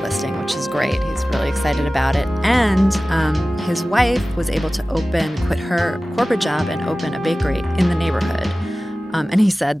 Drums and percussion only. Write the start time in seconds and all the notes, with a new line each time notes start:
0.11 snare, closed hi-hat, darbuka dum
0.34 darbuka tek
0.51 closed hi-hat, darbuka tek
0.75 snare, darbuka tek
0.92 kick, closed hi-hat
1.16 darbuka tek
1.32 snare, closed hi-hat, darbuka tek
1.55 snare, darbuka tek
1.73 closed hi-hat
1.96 darbuka tek
2.13 kick, closed hi-hat, darbuka tek
2.38 darbuka tek
2.54 closed hi-hat, darbuka dum
2.77 closed hi-hat, darbuka tek
2.94 snare, closed hi-hat, darbuka tek
3.18 snare, darbuka tek
3.35 closed hi-hat, darbuka dum
3.59 snare, darbuka tek
3.75 closed hi-hat, darbuka tek
3.98 kick, darbuka tek
4.16 snare, closed hi-hat, darbuka dum
4.40 darbuka tek
4.56 snare, closed hi-hat, darbuka tek
4.81 darbuka tek
4.97 closed hi-hat
5.20 snare, closed hi-hat, darbuka tek
5.37 kick, closed hi-hat, darbuka tek
5.61 darbuka tek
5.78 closed hi-hat, darbuka dum
6.02 darbuka tek
6.18 snare, closed hi-hat, darbuka tek
6.42 snare, darbuka tek
6.59 snare, closed hi-hat, darbuka dum
6.83 darbuka tek
6.99 closed hi-hat, darbuka tek
7.23 snare, darbuka tek
7.40 kick, closed hi-hat
7.64 darbuka tek
7.81 snare, closed hi-hat, darbuka tek
8.04 snare, darbuka tek
8.21 snare, closed hi-hat
8.44 snare, closed hi-hat, darbuka tek